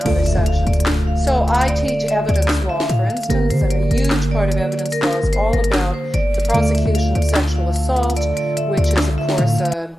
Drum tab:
CC |x-----------------------------------------------------------------------------------------------|------------------------------------------------------------------------------------------------|------------------------------------------------------------------------------------------------|------------------------------------------------------------------------------------------------|
HH |x-----------x-----------x-----------x---x---x---x-----------------------x-----------x---x---x---|x-----------x-----------x-----------x---x---x---x-----------------------x-----------x---x---x---|x-----------x-----------x-----------x---x---x---x-----------------------x-----------x---x---x---|x-----------x-----------x-----------x-----x-----x-----------------------x-----------x--x--x--x--|
CP |------------------------------------------------x-----------------------------------------------|------------------------------------------------x-----------------------------------------------|------------------------------------------------x-----------------------------------------------|------x-----------------------------------------x-----------------------------------------------|
SD |------------------------------------------------o-----------------------------------------------|------------------------------------------------o-----------------o-----------------------------|------------------------------------------------o-----------------------------------------------|------o-----------------------------------------o-----------------------------------------------|

CC |------------------------------------------------------------------------------------------------|------------------------------------------------------------------------------------------------|
HH |x-----------x-----------x-----------x---x---x---x-----------------------x-----------x---x---x---|x-----------x-----------x-----------x---x---x---x-----------------------x-----------x---x-------|
CP |------------------------------------------------x-----------------------------------------------|------------------------------------------------x-----------------------------------------------|
SD |------------------------------------------------o-----------------------------------------------|------------------------------------------------o-----------------o-----------------------------|